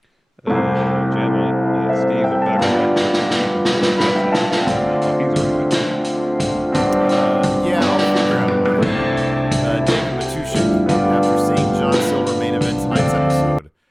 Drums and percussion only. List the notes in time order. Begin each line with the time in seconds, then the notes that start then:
2.61 snare
2.96 snare
3.13 snare
3.30 snare
3.65 snare
3.82 snare
4.00 snare
4.34 snare
4.52 snare
4.67 kick, closed hi-hat
5.02 closed hi-hat
5.36 kick, closed hi-hat
5.71 snare, closed hi-hat
6.04 closed hi-hat
6.40 kick, closed hi-hat
6.75 kick, closed hi-hat
7.09 snare, closed hi-hat
7.43 kick, closed hi-hat
7.81 snare
7.98 snare
8.15 snare
8.31 mid tom
8.48 floor tom
8.65 floor tom
8.82 kick, crash
9.17 closed hi-hat
9.51 kick, closed hi-hat
9.86 snare, closed hi-hat
10.21 closed hi-hat
10.55 kick, closed hi-hat
10.89 kick, closed hi-hat
11.23 closed hi-hat
11.57 kick, closed hi-hat
11.92 snare, closed hi-hat
12.26 closed hi-hat
12.61 kick, closed hi-hat
12.96 kick, closed hi-hat
13.30 closed hi-hat